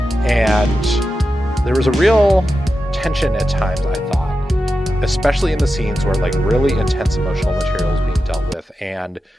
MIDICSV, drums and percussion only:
0, 0, Header, 1, 2, 480
1, 0, Start_track
1, 0, Tempo, 731707
1, 1750, Time_signature, 4, 2, 24, 8
1, 5599, End_track
2, 0, Start_track
2, 0, Title_t, "Drums"
2, 69, Note_on_c, 9, 42, 66
2, 135, Note_off_c, 9, 42, 0
2, 189, Note_on_c, 9, 42, 65
2, 255, Note_off_c, 9, 42, 0
2, 309, Note_on_c, 9, 38, 114
2, 309, Note_on_c, 9, 42, 92
2, 375, Note_off_c, 9, 38, 0
2, 375, Note_off_c, 9, 42, 0
2, 429, Note_on_c, 9, 47, 90
2, 495, Note_off_c, 9, 47, 0
2, 549, Note_on_c, 9, 38, 35
2, 549, Note_on_c, 9, 42, 65
2, 615, Note_off_c, 9, 38, 0
2, 615, Note_off_c, 9, 42, 0
2, 669, Note_on_c, 9, 42, 66
2, 735, Note_off_c, 9, 42, 0
2, 787, Note_on_c, 9, 36, 117
2, 789, Note_on_c, 9, 42, 95
2, 853, Note_off_c, 9, 36, 0
2, 855, Note_off_c, 9, 42, 0
2, 1030, Note_on_c, 9, 42, 67
2, 1031, Note_on_c, 9, 36, 63
2, 1096, Note_off_c, 9, 36, 0
2, 1096, Note_off_c, 9, 42, 0
2, 1149, Note_on_c, 9, 42, 66
2, 1215, Note_off_c, 9, 42, 0
2, 1270, Note_on_c, 9, 38, 115
2, 1270, Note_on_c, 9, 42, 94
2, 1335, Note_off_c, 9, 38, 0
2, 1335, Note_off_c, 9, 42, 0
2, 1509, Note_on_c, 9, 36, 106
2, 1510, Note_on_c, 9, 42, 69
2, 1510, Note_on_c, 9, 48, 63
2, 1574, Note_off_c, 9, 36, 0
2, 1576, Note_off_c, 9, 42, 0
2, 1576, Note_off_c, 9, 48, 0
2, 1630, Note_on_c, 9, 42, 65
2, 1630, Note_on_c, 9, 47, 73
2, 1696, Note_off_c, 9, 42, 0
2, 1696, Note_off_c, 9, 47, 0
2, 1750, Note_on_c, 9, 36, 113
2, 1750, Note_on_c, 9, 42, 99
2, 1750, Note_on_c, 9, 47, 50
2, 1816, Note_off_c, 9, 36, 0
2, 1816, Note_off_c, 9, 42, 0
2, 1816, Note_off_c, 9, 47, 0
2, 1990, Note_on_c, 9, 42, 69
2, 2056, Note_off_c, 9, 42, 0
2, 2111, Note_on_c, 9, 42, 69
2, 2176, Note_off_c, 9, 42, 0
2, 2231, Note_on_c, 9, 42, 95
2, 2231, Note_on_c, 9, 47, 49
2, 2296, Note_off_c, 9, 42, 0
2, 2296, Note_off_c, 9, 47, 0
2, 2351, Note_on_c, 9, 47, 87
2, 2416, Note_off_c, 9, 47, 0
2, 2470, Note_on_c, 9, 42, 69
2, 2536, Note_off_c, 9, 42, 0
2, 2590, Note_on_c, 9, 42, 66
2, 2656, Note_off_c, 9, 42, 0
2, 2710, Note_on_c, 9, 36, 126
2, 2710, Note_on_c, 9, 42, 97
2, 2710, Note_on_c, 9, 47, 54
2, 2776, Note_off_c, 9, 36, 0
2, 2776, Note_off_c, 9, 42, 0
2, 2776, Note_off_c, 9, 47, 0
2, 2950, Note_on_c, 9, 42, 67
2, 2951, Note_on_c, 9, 36, 111
2, 3016, Note_off_c, 9, 36, 0
2, 3016, Note_off_c, 9, 42, 0
2, 3070, Note_on_c, 9, 42, 69
2, 3136, Note_off_c, 9, 42, 0
2, 3190, Note_on_c, 9, 42, 98
2, 3190, Note_on_c, 9, 47, 56
2, 3256, Note_off_c, 9, 42, 0
2, 3256, Note_off_c, 9, 47, 0
2, 3430, Note_on_c, 9, 42, 67
2, 3496, Note_off_c, 9, 42, 0
2, 3550, Note_on_c, 9, 42, 69
2, 3616, Note_off_c, 9, 42, 0
2, 3670, Note_on_c, 9, 42, 97
2, 3670, Note_on_c, 9, 47, 60
2, 3671, Note_on_c, 9, 36, 122
2, 3736, Note_off_c, 9, 42, 0
2, 3736, Note_off_c, 9, 47, 0
2, 3737, Note_off_c, 9, 36, 0
2, 3910, Note_on_c, 9, 42, 70
2, 3910, Note_on_c, 9, 47, 60
2, 3976, Note_off_c, 9, 42, 0
2, 3976, Note_off_c, 9, 47, 0
2, 4030, Note_on_c, 9, 42, 67
2, 4096, Note_off_c, 9, 42, 0
2, 4150, Note_on_c, 9, 42, 96
2, 4150, Note_on_c, 9, 47, 61
2, 4216, Note_off_c, 9, 42, 0
2, 4216, Note_off_c, 9, 47, 0
2, 4270, Note_on_c, 9, 47, 86
2, 4335, Note_off_c, 9, 47, 0
2, 4390, Note_on_c, 9, 42, 69
2, 4455, Note_off_c, 9, 42, 0
2, 4510, Note_on_c, 9, 42, 66
2, 4511, Note_on_c, 9, 36, 68
2, 4576, Note_off_c, 9, 42, 0
2, 4577, Note_off_c, 9, 36, 0
2, 4627, Note_on_c, 9, 36, 117
2, 4630, Note_on_c, 9, 42, 97
2, 4630, Note_on_c, 9, 47, 68
2, 4693, Note_off_c, 9, 36, 0
2, 4695, Note_off_c, 9, 42, 0
2, 4695, Note_off_c, 9, 47, 0
2, 4868, Note_on_c, 9, 36, 68
2, 4870, Note_on_c, 9, 42, 70
2, 4934, Note_off_c, 9, 36, 0
2, 4935, Note_off_c, 9, 42, 0
2, 4990, Note_on_c, 9, 42, 69
2, 5056, Note_off_c, 9, 42, 0
2, 5110, Note_on_c, 9, 42, 99
2, 5110, Note_on_c, 9, 47, 70
2, 5175, Note_off_c, 9, 42, 0
2, 5175, Note_off_c, 9, 47, 0
2, 5349, Note_on_c, 9, 36, 106
2, 5349, Note_on_c, 9, 42, 71
2, 5414, Note_off_c, 9, 36, 0
2, 5415, Note_off_c, 9, 42, 0
2, 5469, Note_on_c, 9, 42, 71
2, 5535, Note_off_c, 9, 42, 0
2, 5599, End_track
0, 0, End_of_file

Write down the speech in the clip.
And there was a real tension at times, I thought, especially in the scenes where like really intense emotional material is being dealt with and